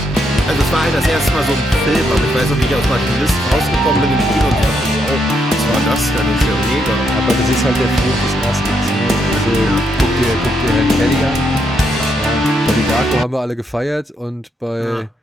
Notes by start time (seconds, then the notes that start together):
Already playing: G1 G2 D3
0.14 C#2 C#3 G#3 C#4, snare, crash
0.37 G1 G2 D3 G3, kick, crash
0.59 F1 F2 C3 F3, kick, crash
0.83 crash
1.04 G1 G2 D3 G3 F5, kick, crash
1.26 C2 C3 G3 C4, kick, crash
1.49 C5, crash
1.71 G1 G2 D3 G3 A#4, kick, crash
1.93 F1 F2 C3 F3 G4, snare, crash
2.17 D2 D3 A3 D4 G4, kick, crash
2.39 G1 G2 D3, crash
2.51 snare
2.61 G1 G2 D3 G3, kick, crash
2.83 C2 C3 G3 C4, kick, crash
3.07 crash
3.29 F2 F3 C4 F4, kick, crash
3.51 D2 D3 A3 D4 G5, kick, crash
3.73 C2 C3 G3 C4 A#5, kick
3.96 G5, mid tom
4.18 G1 G2 D3 G3, snare
4.30 snare
4.41 kick
4.51 floor tom
4.63 D2 D3 A3 D4, kick, crash
4.84 D2 D3 A3 D4, ride
5.07 D2 D3 A3 D4, ride
5.29 D3 A3 D4 E4, ride
5.50 D2 D3 A3 D4 E4, snare, ride
5.73 D2 D3 A3 D4, ride
5.95 B1 D3 A3 D4, ride
6.17 D3 A3 D4, ride
6.39 C2 C3 G3 C4 E4, kick, ride
6.62 C3 G3 C4, ride
6.85 C2 C3 G3 C4, ride
7.06 C2 C3 G3 C4, ride
7.29 C2 C3 G3 C4, snare, ride
7.51 C3 G3 B3 C4, ride
7.74 C2 C3 G3 C4, ride
7.95 G1 G2 D3 G3, kick, crash
8.18 G1 G2 D3 G3
8.40 G1 G2 D3 G3, ride
8.64 G1 G2 D3 G3, ride
8.69 B3
8.86 G2 D3 G3 G4, ride
9.08 G1 G2 D3 G3, snare, ride
9.32 G1 G2 D3 G3 E4, ride
9.54 G1 G2 D3 G3, ride
9.77 G2 D3 G3 E4, ride
9.99 F1 F2 C3 F3 F4, kick, ride
10.22 F2 C3 F3, ride
10.43 F1 F2 C3 F3 E4, ride
10.66 F1 F2 C3 F3 D4, ride
10.89 F1 F2 C3 F3, snare, ride
11.12 F2 C3 F3 C4, ride
11.33 F1 F2 C3 F3, ride
11.55 C#2 F2 C3 F3, ride
11.78 D2 D3 A3 D4, kick, crash
11.99 D2 D3 A3 D4, ride
12.21 D2 D3 A3 D4, ride
12.26 D4
12.43 D3 A3 D4, ride
12.49 E4
12.66 D2 D3 A3 D4, snare, ride
12.88 D2 D3 A3 D4 F#4, ride
13.01 snare
13.10 D2 D3 A3 D4 F#4, ride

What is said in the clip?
also es war halt das erste Mal so ein Film, aber ich weiß noch, wie ich aus Maschinist rausgekommen bin im Kino und so dachte, wow, was war das denn? Das ist ja mega. Aber das ist halt der Fluch des Erstlings, ne? Also ja. guck dir, guck dir Herrn Kelly an. Ja, Donnie Darko haben wir alle gefeiert und bei ja.